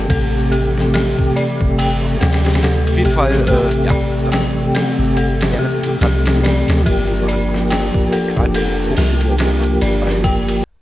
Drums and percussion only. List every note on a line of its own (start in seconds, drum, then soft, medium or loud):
0.10 kick loud
0.10 ride medium
0.52 ride medium
0.78 snare soft
0.94 snare loud
0.94 ride medium
1.18 kick medium
1.37 ride medium
1.61 kick loud
1.79 ride medium
2.21 snare medium
2.21 ride medium
2.33 snare medium
2.33 ride medium
2.45 snare medium
2.45 ride medium
2.54 snare medium
2.54 ride medium
2.63 snare loud
2.63 ride medium
2.87 ride soft
3.05 ride medium
3.31 snare soft
3.47 kick loud
3.47 ride medium
3.71 ride soft
3.90 kick medium
3.90 ride medium
4.32 snare loud
4.32 ride medium
4.75 snare loud
4.75 ride medium
5.17 ride medium
5.41 snare loud
5.41 ride medium
5.83 ride medium
6.01 snare loud
6.01 ride medium
6.26 snare loud
6.26 ride medium
6.44 snare loud
6.44 ride medium
6.68 snare loud
6.68 ride medium
6.86 kick loud
6.86 ride medium
7.29 ride medium
7.54 snare soft
7.71 snare loud
7.71 ride medium
7.94 kick medium
8.12 ride medium
8.37 kick loud
8.54 ride medium
8.96 snare medium
8.96 open hi-hat medium
9.21 ride soft
9.38 snare loud
9.38 ride medium
9.63 ride soft
9.81 ride medium
10.07 snare soft
10.24 kick loud
10.24 ride medium
10.48 ride soft